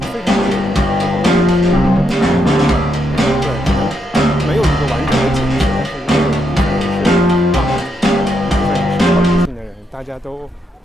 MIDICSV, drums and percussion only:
0, 0, Header, 1, 2, 480
1, 0, Start_track
1, 0, Tempo, 484262
1, 755, Time_signature, 4, 2, 24, 8
1, 9370, End_track
2, 0, Start_track
2, 0, Title_t, "Drums"
2, 22, Note_on_c, 9, 51, 58
2, 121, Note_off_c, 9, 51, 0
2, 263, Note_on_c, 9, 51, 78
2, 270, Note_on_c, 9, 38, 85
2, 362, Note_off_c, 9, 51, 0
2, 369, Note_off_c, 9, 38, 0
2, 395, Note_on_c, 9, 38, 31
2, 494, Note_off_c, 9, 38, 0
2, 508, Note_on_c, 9, 51, 62
2, 607, Note_off_c, 9, 51, 0
2, 748, Note_on_c, 9, 51, 88
2, 750, Note_on_c, 9, 36, 98
2, 847, Note_off_c, 9, 51, 0
2, 849, Note_off_c, 9, 36, 0
2, 991, Note_on_c, 9, 51, 65
2, 1090, Note_off_c, 9, 51, 0
2, 1231, Note_on_c, 9, 51, 86
2, 1238, Note_on_c, 9, 38, 99
2, 1330, Note_off_c, 9, 51, 0
2, 1337, Note_off_c, 9, 38, 0
2, 1471, Note_on_c, 9, 51, 64
2, 1570, Note_off_c, 9, 51, 0
2, 1599, Note_on_c, 9, 38, 31
2, 1698, Note_off_c, 9, 38, 0
2, 1707, Note_on_c, 9, 48, 52
2, 1807, Note_off_c, 9, 48, 0
2, 1826, Note_on_c, 9, 48, 55
2, 1926, Note_off_c, 9, 48, 0
2, 1941, Note_on_c, 9, 47, 55
2, 2040, Note_off_c, 9, 47, 0
2, 2072, Note_on_c, 9, 38, 56
2, 2171, Note_off_c, 9, 38, 0
2, 2194, Note_on_c, 9, 38, 73
2, 2293, Note_off_c, 9, 38, 0
2, 2308, Note_on_c, 9, 45, 67
2, 2408, Note_off_c, 9, 45, 0
2, 2435, Note_on_c, 9, 38, 81
2, 2534, Note_off_c, 9, 38, 0
2, 2555, Note_on_c, 9, 38, 77
2, 2654, Note_off_c, 9, 38, 0
2, 2665, Note_on_c, 9, 51, 87
2, 2668, Note_on_c, 9, 36, 102
2, 2764, Note_off_c, 9, 51, 0
2, 2768, Note_off_c, 9, 36, 0
2, 2907, Note_on_c, 9, 51, 53
2, 3006, Note_off_c, 9, 51, 0
2, 3147, Note_on_c, 9, 51, 75
2, 3154, Note_on_c, 9, 38, 98
2, 3246, Note_off_c, 9, 51, 0
2, 3253, Note_off_c, 9, 38, 0
2, 3389, Note_on_c, 9, 51, 69
2, 3489, Note_off_c, 9, 51, 0
2, 3628, Note_on_c, 9, 51, 78
2, 3630, Note_on_c, 9, 36, 90
2, 3728, Note_off_c, 9, 51, 0
2, 3730, Note_off_c, 9, 36, 0
2, 3873, Note_on_c, 9, 51, 52
2, 3972, Note_off_c, 9, 51, 0
2, 4109, Note_on_c, 9, 51, 75
2, 4116, Note_on_c, 9, 38, 100
2, 4208, Note_off_c, 9, 51, 0
2, 4215, Note_off_c, 9, 38, 0
2, 4359, Note_on_c, 9, 51, 61
2, 4458, Note_off_c, 9, 51, 0
2, 4593, Note_on_c, 9, 36, 99
2, 4595, Note_on_c, 9, 51, 94
2, 4692, Note_off_c, 9, 36, 0
2, 4694, Note_off_c, 9, 51, 0
2, 4835, Note_on_c, 9, 51, 59
2, 4934, Note_off_c, 9, 51, 0
2, 5071, Note_on_c, 9, 51, 75
2, 5078, Note_on_c, 9, 38, 86
2, 5170, Note_off_c, 9, 51, 0
2, 5177, Note_off_c, 9, 38, 0
2, 5314, Note_on_c, 9, 51, 65
2, 5413, Note_off_c, 9, 51, 0
2, 5441, Note_on_c, 9, 38, 29
2, 5540, Note_off_c, 9, 38, 0
2, 5552, Note_on_c, 9, 36, 96
2, 5555, Note_on_c, 9, 51, 83
2, 5651, Note_off_c, 9, 36, 0
2, 5654, Note_off_c, 9, 51, 0
2, 5796, Note_on_c, 9, 51, 54
2, 5895, Note_off_c, 9, 51, 0
2, 6031, Note_on_c, 9, 51, 76
2, 6038, Note_on_c, 9, 38, 95
2, 6130, Note_off_c, 9, 51, 0
2, 6137, Note_off_c, 9, 38, 0
2, 6269, Note_on_c, 9, 51, 59
2, 6369, Note_off_c, 9, 51, 0
2, 6506, Note_on_c, 9, 51, 84
2, 6508, Note_on_c, 9, 36, 100
2, 6606, Note_off_c, 9, 51, 0
2, 6607, Note_off_c, 9, 36, 0
2, 6750, Note_on_c, 9, 51, 57
2, 6849, Note_off_c, 9, 51, 0
2, 6985, Note_on_c, 9, 51, 66
2, 6992, Note_on_c, 9, 38, 103
2, 7085, Note_off_c, 9, 51, 0
2, 7092, Note_off_c, 9, 38, 0
2, 7229, Note_on_c, 9, 51, 62
2, 7328, Note_off_c, 9, 51, 0
2, 7471, Note_on_c, 9, 36, 88
2, 7471, Note_on_c, 9, 51, 71
2, 7570, Note_off_c, 9, 36, 0
2, 7570, Note_off_c, 9, 51, 0
2, 7599, Note_on_c, 9, 38, 31
2, 7698, Note_off_c, 9, 38, 0
2, 7711, Note_on_c, 9, 51, 58
2, 7810, Note_off_c, 9, 51, 0
2, 7951, Note_on_c, 9, 51, 80
2, 7958, Note_on_c, 9, 38, 94
2, 8050, Note_off_c, 9, 51, 0
2, 8057, Note_off_c, 9, 38, 0
2, 8193, Note_on_c, 9, 51, 68
2, 8292, Note_off_c, 9, 51, 0
2, 8435, Note_on_c, 9, 36, 87
2, 8435, Note_on_c, 9, 51, 84
2, 8534, Note_off_c, 9, 36, 0
2, 8534, Note_off_c, 9, 51, 0
2, 8674, Note_on_c, 9, 51, 54
2, 8773, Note_off_c, 9, 51, 0
2, 8914, Note_on_c, 9, 51, 71
2, 8921, Note_on_c, 9, 38, 98
2, 9013, Note_off_c, 9, 51, 0
2, 9020, Note_off_c, 9, 38, 0
2, 9162, Note_on_c, 9, 51, 66
2, 9168, Note_on_c, 9, 38, 32
2, 9261, Note_off_c, 9, 51, 0
2, 9268, Note_off_c, 9, 38, 0
2, 9370, End_track
0, 0, End_of_file